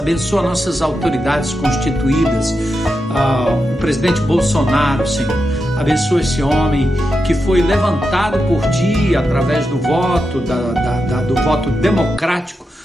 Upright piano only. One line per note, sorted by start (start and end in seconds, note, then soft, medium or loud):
0.00 0.45 D#5 medium
0.43 1.31 C#5 medium
1.02 1.63 F#5 medium
1.64 2.27 F#5 loud
2.25 2.88 E5 loud
2.85 2.92 D#5 medium
3.16 3.48 D#5 medium
3.46 4.10 C#5 medium
4.07 4.14 B4 medium
4.38 4.45 C#5 medium
4.67 4.96 D#5 loud
4.99 5.31 C#5 medium
5.29 5.86 B4 medium
5.90 6.49 F#5 loud
6.51 7.08 F#5 loud
7.11 7.74 E5 medium
7.72 8.00 D#5 medium
8.02 8.09 D#5 medium
8.33 8.64 C#5 medium
8.63 9.52 E5 loud
9.53 9.60 E5 loud
9.84 10.72 F#5 medium
10.76 11.34 F#5 loud
11.36 11.99 F#5 loud
11.97 12.18 E5 medium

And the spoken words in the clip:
Abençoa nossas autoridades constituídas uh, o presidente Bolsonaro, Senhor. Abençoa esse homem que foi levantado por ti através do voto, da, da, da, do voto democrático